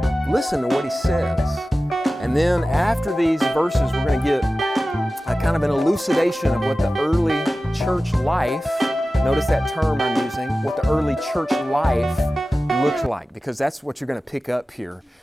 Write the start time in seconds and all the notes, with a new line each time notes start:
0.03 D2 F#5, kick, closed hi-hat
0.37 E4 F#4 C5, closed hi-hat
0.55 E5, muted picked electric bass stroke, closed hi-hat
0.71 F#4, muted clean electric guitar stroke, snare, clap, closed hi-hat
0.89 muted clean electric guitar stroke
1.04 E2 E4 F#4 C5, kick, closed hi-hat
1.23 F#4, muted clean electric guitar stroke
1.37 D2 E4 F#4 D5, kick, closed hi-hat
1.57 F#4
1.71 D3, muted clean electric guitar stroke, kick, closed hi-hat
1.90 E4 F#4 D5
2.05 muted clean electric guitar stroke, snare, clap, closed hi-hat
2.24 D2, muted clean electric guitar stroke
2.39 B1, open hi-hat
2.58 A#1 E4 F#4 C5, closed hi-hat
2.73 A1 C5, kick, closed hi-hat
3.07 E4 G4 C5, closed hi-hat
3.25 E5, muted picked electric bass stroke, closed hi-hat
3.41 G4, muted clean electric guitar stroke, snare, clap, closed hi-hat
3.60 muted clean electric guitar stroke
3.75 C2 E4 G4 C5, kick, closed hi-hat
3.93 G4, muted clean electric guitar stroke
4.08 C2 E4 G4 D5 G5, kick, closed hi-hat
4.27 G4
4.42 A2, muted clean electric guitar stroke, kick, closed hi-hat
4.59 E4 G4 D5 A5
4.76 G5, muted clean electric guitar stroke, snare, clap, closed hi-hat
4.94 A2, muted clean electric guitar stroke
5.10 open hi-hat
5.28 A#1 E4 G4 C5 E5, closed hi-hat
5.44 A1 D5, kick, closed hi-hat
5.78 E4 G4 C5, closed hi-hat
5.95 C5, muted picked electric bass stroke, closed hi-hat
6.10 G4, muted clean electric guitar stroke, snare, clap, closed hi-hat
6.30 muted clean electric guitar stroke
6.45 A2 E4 G4 C5, kick, closed hi-hat
6.62 G4, muted clean electric guitar stroke
6.79 G2 E4 G4 D5, kick, closed hi-hat
6.95 G4
7.13 A2, muted clean electric guitar stroke, kick, closed hi-hat
7.30 E4 G4 D5
7.46 snare, clap, closed hi-hat
7.65 A1, muted clean electric guitar stroke
7.80 B1 E4 G4 C5, open hi-hat
7.97 A#1, muted clean electric guitar stroke, closed hi-hat
8.12 A1 C5, kick, closed hi-hat
8.47 E4 G4 C5, closed hi-hat
8.65 E5, muted picked electric bass stroke, closed hi-hat
8.80 G4, muted clean electric guitar stroke, snare, clap, closed hi-hat
8.99 muted clean electric guitar stroke
9.14 C2 E4 G4 C5, kick, closed hi-hat
9.32 G4, muted clean electric guitar stroke
9.48 C2 E4 G4 D5 G5, kick, closed hi-hat
9.65 G4
9.82 A2, muted clean electric guitar stroke, kick, closed hi-hat
9.99 E4 G4 D5 A5
10.15 G5, snare, clap, closed hi-hat
10.34 muted picked electric bass stroke, muted clean electric guitar stroke
10.50 A2, open hi-hat
10.67 E4 G4 C5 D5, closed hi-hat
10.83 D2 E5, kick, closed hi-hat
11.17 E4 F#4 C5, closed hi-hat
11.34 D5, muted picked electric bass stroke, closed hi-hat
11.50 F#4, muted clean electric guitar stroke, snare, clap, closed hi-hat
11.69 muted clean electric guitar stroke
11.84 E2 E4 F#4 C5, kick, closed hi-hat
12.02 F#4, muted clean electric guitar stroke
12.18 D2 E4 F#4 D5, kick, closed hi-hat
12.36 F#4
12.52 D3, muted clean electric guitar stroke, kick, closed hi-hat
12.70 E4 F#4 D5
12.85 E5, muted clean electric guitar stroke, snare
13.03 muted clean electric guitar stroke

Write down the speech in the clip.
listen to what he says. And then after these verses, we're going to get a kind of an elucidation of what the early church life, notice that term I'm using, what the early church life looked like, because that's what you're going to pick up here.